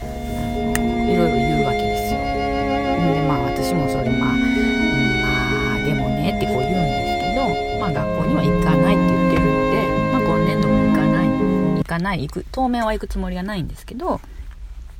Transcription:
<<
  \new Staff \with { instrumentName = "Violin" } { \time 4/4 \key des \major \tempo 4 = 61 f''1 | ges''2 f''2 | c''1 | }
  \new Staff \with { instrumentName = "Cello" } { \clef bass \time 4/4 \key des \major bes4. aes8 des'4. c'8 | bes4 aes2~ aes8 r8 | f4. ees8 aes4. ges8 | }
  \new Staff \with { instrumentName = "Grand piano" } { \clef bass \time 4/4 \key des \major des,16 aes,16 aes16 f'16 aes'16 f'16 aes16 aes,16 des,16 aes16 aes,16 f'16 aes'16 f'16 aes16 aes,16 | c,16 c16 aes16 ees'16 ges'16 ees'16 aes16 c16 des,16 aes,16 aes16 des'16 f'16 des'16 aes16 aes,16 | aes,16 ees16 aes16 c'16 ees'16 c'16 aes16 ees16 aes,16 aes16 ees16 c'16 ees'16 c'16 aes16 ees16 | }
>>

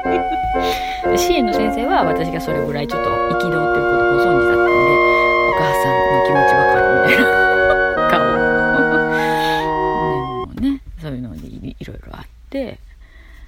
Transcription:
<<
  \new Staff \with { instrumentName = "Flute" } { \time 3/4 \key bes \minor \tempo 4 = 70 ges''4 f''4. r8 | des'''2.~ | des'''2. | ges'''4. r8 c'''4 | }
  \new Staff \with { instrumentName = "Oboe" } { \time 3/4 \key bes \minor c''8 c''8 c''8 c''8 c''8 c''8 | des''8 f''4. c'''4 | bes''4 aes''8 ges''4. | ees''8 ges''4 aes''8 bes''8 r8 | }
  \new Staff \with { instrumentName = "Clarinet" } { \time 3/4 \key bes \minor a'8 a'8 a'8 a'8 a'8 a'8 | f''2 ees''4 | des''4 c''4 bes'8 des''8 | c''4 bes'8 r8 ges'4 | }
  \new Staff \with { instrumentName = "French horn" } { \time 3/4 \key bes \minor c'8 c'8 f'8 des'8 c'8 bes8 | f'2. | ges'2. | bes4. r8 ges'4 | }
  \new Staff \with { instrumentName = "Bassoon" } { \clef bass \time 3/4 \key bes \minor f,8 f,8 f,8 f,8 f,8 f,8 | bes,2. | ges,2. | ees2~ ees8 r8 | }
>>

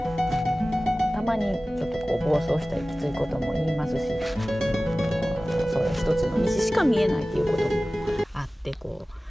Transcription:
\new Staff \with { instrumentName = "Nylon-string guitar" } { \time 4/4 \key a \major \tempo 4 = 58 << { r32 fis''32 fis''32 fis''32 r32 fis''32 fis''32 fis''32 r32 e''32 e''32 e''32 r32 e''32 e''32 e''32 r32 e''32 e''32 e''32 r32 e''32 e''32 e''32 r32 e''32 e''32 e''32 r32 e''32 e''32 e''32 | r32 cis''32 cis''32 cis''32 r32 cis''32 cis''32 cis''32 r32 b'32 b'32 b'32 r32 b'32 b'32 b'32 r32 a'32 a'32 a'32 r32 a'32 a'32 a'32 r32 gis'32 gis'32 gis'32 r32 gis'32 gis'32 gis'32 | } \\ { e8 a8 b8 b8 e8 cis'8 b8 b8 | a,8 e8 e8 e8 a8 e8 e8 e8 | } >> }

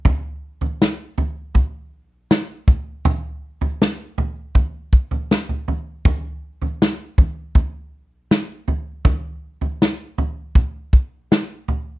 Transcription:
\new DrumStaff \with { instrumentName = "Drums" } \drummode { \time 4/4 \tempo 4 = 80 <bd tomfh>8. tomfh16 sn8 tomfh8 <bd tomfh>4 sn8 <bd tomfh>8 | tomfh8. tomfh16 sn8 tomfh8 <bd tomfh>8 bd16 tomfh16 sn16 tomfh16 tomfh8 | <bd tomfh>8. tomfh16 sn8 <bd tomfh>8 <bd tomfh>4 sn8 tomfh8 | <bd tomfh>8. tomfh16 sn8 tomfh8 <bd tomfh>8 bd8 sn8 tomfh8 | }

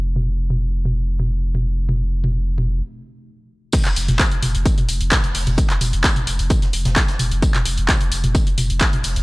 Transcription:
<<
  \new Staff \with { instrumentName = "Sub bass" } { \clef bass \time 4/4 \key c \phrygian \tempo 4 = 130 f,,1~ | f,,2 r2 | r8 f,,16 f,,16 r16 f,,16 f,,16 f,,16 r8 f,,16 f,,16 r16 f,,16 f,,16 f,,16 | r8 f,,16 f,,16 r16 f,,16 f,,16 f,,16 r8 f,,16 f,,16 r16 f,,16 f,,16 f,,16 |
r8 f,,16 f,,16 r16 f,,16 f,,16 f,,16 r8 f,,16 f,,16 r16 f,,16 f,,16 f,,16 | }
  \new DrumStaff \with { instrumentName = "Drums" } \drummode { \time 4/4 r16 toml8. toml8. toml16 r8 toml8 r16 toml8. | toml8. toml16 r8 toml8 r4 r4 | <cymc hh bd tamb toml>16 <hc hh>16 <hho tamb>16 <hh toml>16 <hc hh bd sn tamb>16 hh16 <hho tamb toml>16 hh16 <hh bd tamb>16 <hh toml>16 <hho tamb>16 hh16 <hc hh bd sn tamb toml>16 hh16 hho16 <hh toml>16 | <hh bd tamb>16 <hc hh>16 <hho tamb toml>16 hh16 <hc hh bd sn tamb>16 <hh toml>16 <hho tamb>16 hho16 <hh bd tamb toml>16 <hh sn>16 <hho tamb>16 <hh sn toml>16 <hc hh bd sn tamb>16 <hh sn>16 <hho tamb toml>16 hh16 |
<hh bd tamb>16 <hc hh toml>16 <hho tamb>16 hh16 <hc hh bd sn tamb toml>16 hh16 <hho tamb>16 <hh toml>16 <hh bd tamb>16 hh16 <hho tamb toml>16 hh16 <hc hh bd sn tamb>16 <hh toml>16 hho16 hh16 | }
>>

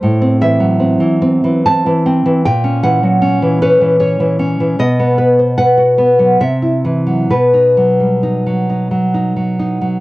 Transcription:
\new Staff \with { instrumentName = "Nylon-string guitar" } { \time 3/4 \key b \phrygian \tempo 4 = 74 << { c''8 e''4. a''4 | g''8 fis''4 b'8 cis''4 | dis''4 fis''4 e''4 | b'2 r4 | } \\ { a,16 c'16 e16 fis16 c'16 e16 c'16 e16 c'16 e16 c'16 e16 | ais,16 cis'16 e16 fis16 cis'16 e16 cis'16 e16 cis'16 e16 cis'16 e16 | b,16 b16 b'16 c''16 b'16 fis'16 b16 fis16 c16 e'16 e16 fis16 | b,16 dis'16 fis16 g16 dis'16 fis16 dis'16 fis16 dis'16 fis16 dis'16 fis16 | } >> }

